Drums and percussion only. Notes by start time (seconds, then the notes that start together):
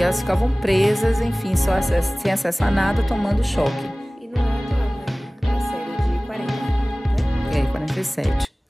0.34 kick
0.84 cross-stick, snare
1.04 kick
1.53 kick
1.89 kick
2.25 cross-stick, snare
2.60 kick
2.94 kick
3.31 kick
3.66 cross-stick, snare
4.36 kick
4.71 kick
5.07 cross-stick, snare
5.43 kick
5.99 kick, snare
6.49 cross-stick, snare
6.69 kick
7.05 kick
7.18 kick, closed hi-hat
7.53 kick, closed hi-hat
7.88 cross-stick, snare, closed hi-hat
8.24 kick, closed hi-hat